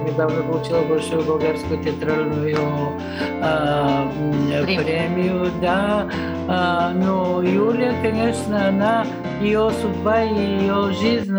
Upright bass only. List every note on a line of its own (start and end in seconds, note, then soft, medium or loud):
0.00 0.69 C2 medium
0.73 1.59 F2 medium
1.63 2.05 F2 loud
2.08 2.28 A2 medium
2.30 2.50 G2 medium
2.53 3.38 F2 medium
3.42 4.28 C2 loud
4.32 5.18 F2 medium
5.21 6.07 D2 loud
6.11 6.97 F2 medium
7.01 7.42 A1 loud
7.45 7.87 B1 medium
7.90 8.76 F1 medium
8.80 9.22 A#1 loud
9.24 9.66 C#2 loud
9.69 10.55 F2 medium
10.59 11.23 G2 medium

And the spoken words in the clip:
недавно получила большую болгарскую театральную э, премию. премию, да. Э, но Юлия, конечно, она ее судьба и ее жизнь,